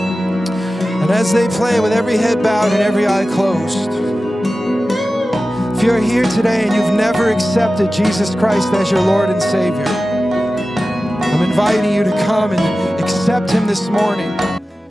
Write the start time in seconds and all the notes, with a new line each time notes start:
Already playing: F#2 F#3 A#3 E4 A#4 E5
0.09 F#3
0.32 A#3
0.56 E4
0.78 F#3 C#5
1.02 A#3
1.25 A#4
1.41 B4
1.48 E4
1.70 G#2 G#3 F#4 B4
1.93 G#3
2.17 B3
2.40 D#4
2.61 G#3 D#5
2.85 B3
3.08 F#4 G#5
3.31 D#4
3.52 G#2
3.74 G#3
3.99 B3
4.22 D#4
4.43 G#3 C#5
4.66 B3
4.89 G#2 C#5
5.11 A#2
5.32 B1 B2 G#3 B3 D#4 B4, kick
5.56 F#3
5.78 B3 F#4
6.02 D#4
6.24 F#3 G#4, kick, snare
6.47 B3
6.69 F#4 G#4 D#5
6.93 D#4
7.14 F#2 B2 F#4 A#4 D#5, kick
7.35 F#3
7.59 B3 D#4
7.82 D#4
8.04 F#3 F#4, kick, snare
8.28 B3
8.50 B2 D#4 B4
8.72 A#2 C#5
8.95 G#1 G#2 D#4 F#4 B4 D#5, kick
9.19 G#3
9.41 B3 F#4
9.65 D#4
9.86 G#3 G#4 D#5, kick, snare
10.11 B3
10.31 F#4
10.57 D#4 E5
10.76 D#2 G#2 F#4 G#4 G#5, kick
11.01 G#3
11.21 B3 F#4 E5
11.48 D#4
11.66 G#3 F#4 D#5, kick, snare
11.93 B3
12.12 A#2 D#4
12.38 G#2
12.58 F#1 F#2 E3 F#3 E4 A#4 C#5, kick
12.62 F#3 A#3 E4 A#4
12.83 F#3
13.03 F#4
13.08 A#3
13.30 E4
13.49 F#3 G#4, kick, snare
13.75 A#3
13.94 F#4 A#4
13.98 E5
14.20 E4
14.39 C#2 F#2 F#4 E5, kick